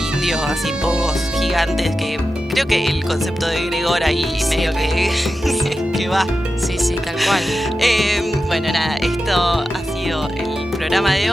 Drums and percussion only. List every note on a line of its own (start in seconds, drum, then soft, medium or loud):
0.13 high bongo medium
0.13 high conga soft
0.13 low conga medium
0.13 claves medium
0.30 high bongo soft
0.30 high conga soft
0.46 high bongo soft
0.46 low bongo medium
0.46 high conga medium
0.46 claves medium
0.63 high conga medium
0.81 high bongo medium
0.81 high conga soft
0.98 high bongo soft
0.98 high conga soft
0.98 claves medium
1.15 high bongo medium
1.15 high conga medium
1.32 high bongo soft
1.32 high conga soft
1.49 high bongo medium
1.49 high conga soft
1.49 claves medium
1.67 high bongo soft
1.67 high conga soft
1.84 high bongo soft
1.84 low bongo medium
1.84 high conga soft
2.18 high bongo medium
2.18 high conga soft
2.18 claves medium
2.35 high bongo soft
2.35 high conga soft
2.52 high bongo medium
2.52 high conga medium
2.70 high bongo soft
2.70 high conga soft
2.86 high bongo medium
2.86 high conga soft
2.86 low conga medium
2.86 claves medium
3.03 high conga soft
3.20 high bongo soft
3.20 low bongo medium
3.20 high conga medium
3.20 claves medium
3.38 high bongo soft
3.38 high conga medium
3.55 high bongo medium
3.55 high conga soft
3.72 high bongo soft
3.72 high conga soft
3.72 claves medium
3.89 high bongo medium
3.89 high conga medium
4.06 high bongo soft
4.06 high conga soft
4.23 high bongo medium
4.23 high conga soft
4.23 claves medium
4.40 high conga soft
4.58 high bongo soft
4.58 low bongo medium
4.58 high conga soft
4.75 high bongo soft
4.91 high bongo medium
4.91 high conga soft
4.91 claves medium
5.08 high bongo soft
5.08 high conga soft
5.25 high bongo medium
5.25 high conga loud
5.43 high bongo soft
5.43 high conga soft
5.60 high bongo medium
5.60 high conga soft
5.60 low conga medium
5.60 claves medium
5.77 high conga soft
5.94 high bongo soft
5.94 low bongo medium
5.94 high conga medium
5.94 claves medium
6.11 high bongo soft
6.11 high conga medium
6.28 high bongo medium
6.28 high conga soft
6.45 high bongo soft
6.45 high conga soft
6.45 claves medium
6.63 high bongo medium
6.63 high conga medium
6.79 high bongo soft
6.79 high conga soft
6.97 high bongo medium
6.97 high conga soft
6.97 claves medium
7.14 high conga soft
7.30 high bongo soft
7.30 low bongo medium
7.30 high conga soft
7.47 high bongo soft
7.47 high conga medium
7.64 high bongo medium
7.64 high conga soft
7.64 claves medium
7.81 high bongo soft
7.81 high conga soft
7.98 high bongo medium
7.98 high conga medium
8.16 high bongo soft
8.16 high conga soft
8.33 high bongo medium
8.33 high conga soft
8.33 low conga medium
8.33 claves medium
8.51 high conga soft
8.67 high bongo soft
8.67 low bongo medium
8.67 high conga medium
8.67 claves medium
8.85 high bongo soft
8.85 high conga loud
9.02 high bongo medium
9.02 high conga soft
9.19 high bongo soft
9.19 high conga soft
9.19 claves medium
9.36 high bongo medium
9.36 high conga loud
9.54 high bongo soft
9.54 high conga soft
9.70 high bongo medium
9.70 high conga soft
9.70 claves medium
9.88 high conga soft
10.05 high bongo soft
10.05 low bongo medium
10.05 high conga soft
10.22 high bongo soft
10.22 high conga medium
10.39 high bongo medium
10.39 high conga soft
10.39 claves medium
10.56 high bongo soft
10.56 high conga soft
10.72 high bongo medium
10.72 high conga medium
10.89 high bongo soft
10.89 high conga soft
11.07 high bongo medium
11.07 high conga soft
11.07 low conga medium
11.07 claves medium
11.24 high conga soft